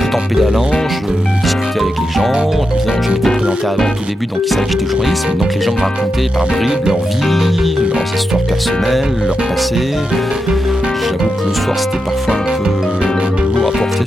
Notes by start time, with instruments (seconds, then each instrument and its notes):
Already playing: marimba G4
0.00 upright bass G2, clean electric guitar C4 D#4 G4, low timbale, short guiro
0.18 short guiro
0.35 upright bass C2, marimba G4, cowbell, long guiro
0.54 high conga
0.71 upright bass D#2, clean electric guitar C4 D#4 G4, high conga, short guiro
0.90 low conga, short guiro
1.07 upright bass G2, cowbell, long guiro
1.26 clean electric guitar G5
1.43 upright bass G2, clean electric guitar C4 D#4 G4 F5, high conga, low conga, low timbale, short guiro
1.62 clean electric guitar D#5, short guiro
1.79 upright bass D#2, marimba C6, cowbell, long guiro
1.97 marimba A#5, high conga
2.15 upright bass G2, clean electric guitar A#3 D#4 G4, marimba G5, high conga, short guiro
2.34 marimba F5, short guiro
2.52 upright bass A#1, marimba D#5, cowbell, long guiro
2.71 marimba C5
2.88 upright bass A#1, clean electric guitar A#3 D#4 G4, marimba A#4, high conga, short guiro
3.06 marimba G4, short guiro
3.23 upright bass G#1, clean electric guitar C4 D#4 G#4, marimba F#4, high conga, high timbale, long guiro
3.43 marimba F4
3.60 marimba G#4
3.78 upright bass G#1, clean electric guitar C4 D#4 G#4, high conga, high timbale, long guiro
4.35 marimba G4
4.50 upright bass G#1, clean electric guitar C4 D#4 G#4, marimba G#4, high conga, high timbale, long guiro
4.69 upright bass C2, marimba G4, high conga, low conga, high timbale, long guiro
4.89 marimba G4
5.04 upright bass D#2, clean electric guitar C4 D#4 G4, high conga, high timbale, short guiro
5.22 marimba A#4, high timbale, short guiro
5.40 upright bass G2, marimba C5, high conga, low conga, high timbale, long guiro
5.61 marimba A#4
5.76 upright bass G2, clean electric guitar C4 D#4 G4, high conga, high timbale, short guiro
5.95 marimba C5, high timbale, short guiro
6.13 upright bass C2, high conga, high timbale, long guiro
6.34 marimba C5
6.49 upright bass D#2, clean electric guitar C4 D#4 G4, marimba A#4, high conga, high timbale, short guiro
6.67 marimba C5, high timbale, short guiro
6.86 upright bass G2, marimba C5, high conga, low conga, high timbale, long guiro
7.06 marimba D#5
7.21 upright bass G2, clean electric guitar C4 D#4 G4, marimba G4, high conga, high timbale, short guiro
7.40 marimba A#4, high timbale, short guiro
7.57 upright bass D#2, marimba G4, high conga, high timbale, long guiro
7.77 marimba G4
7.94 upright bass G2, clean electric guitar A#3 D#4 G4, high conga, high timbale, short guiro
8.12 marimba A#4, high timbale, short guiro
8.30 upright bass A#1, marimba C5, high conga, low conga, high timbale, long guiro
8.48 marimba A#4
8.66 upright bass A#1, clean electric guitar A#3 D#4 G4, marimba A#4, high conga, high timbale, short guiro
8.85 marimba C5, high timbale, short guiro
9.03 upright bass G#1, high conga, high timbale, long guiro
9.21 marimba C5
9.38 upright bass C2, clean electric guitar C4 D#4 G#4, marimba A#4, high conga, high timbale, short guiro
9.56 marimba C5, high timbale, short guiro
9.75 upright bass D#2, high conga, low conga, high timbale, long guiro
9.93 upright bass G#1, tenor saxophone F4, marimba D#5
10.10 upright bass A#1, tenor saxophone G#3, clean electric guitar C4 D#4 G#4, marimba G4, high conga, low conga, high timbale, low timbale, short guiro
10.30 upright bass C2, tenor saxophone A#3, marimba G#4, high timbale, short guiro
10.47 upright bass C2, tenor saxophone G3, marimba G4, high conga, low conga, high timbale, long guiro
10.65 tenor saxophone G3, marimba G4
10.83 upright bass D#2, clean electric guitar C4 D#4 G4, high conga, high timbale, short guiro
11.02 tenor saxophone A#3, marimba A#4, high timbale, short guiro
11.19 upright bass G2, tenor saxophone C4, marimba C5, high conga, low conga, high timbale, long guiro
11.39 tenor saxophone D#4, marimba A#4
11.56 upright bass G2, clean electric guitar C4 D#4 F4, high conga, low conga, high timbale, low timbale, short guiro
11.75 tenor saxophone C4, marimba C5, high timbale, short guiro
11.93 upright bass C2, high conga, high timbale, long guiro
12.09 tenor saxophone C4, marimba C5
12.28 upright bass D#2, clean electric guitar C4 D#4 G4, tenor saxophone D#4, marimba A#4, high conga, high timbale, short guiro
12.46 tenor saxophone C4, marimba C5, high timbale, short guiro
12.65 upright bass G2, tenor saxophone C4, marimba C5, high conga, low conga, high timbale, long guiro
12.83 tenor saxophone D#4, marimba D#5
13.00 upright bass G2, tenor saxophone G3, clean electric guitar C4 D#4 G4, marimba G4, high conga, high timbale, low timbale, short guiro
13.18 tenor saxophone A#3, marimba A#4, high timbale, short guiro
13.32 tenor saxophone D4, marimba A#4
13.37 upright bass D#2, tenor saxophone G3, marimba G4, high conga, high timbale, long guiro
13.56 tenor saxophone G3, marimba G4
13.73 upright bass G2, clean electric guitar A#3 D#4 G4, high conga, high timbale, short guiro
13.91 tenor saxophone A#3, marimba A#4, high timbale, short guiro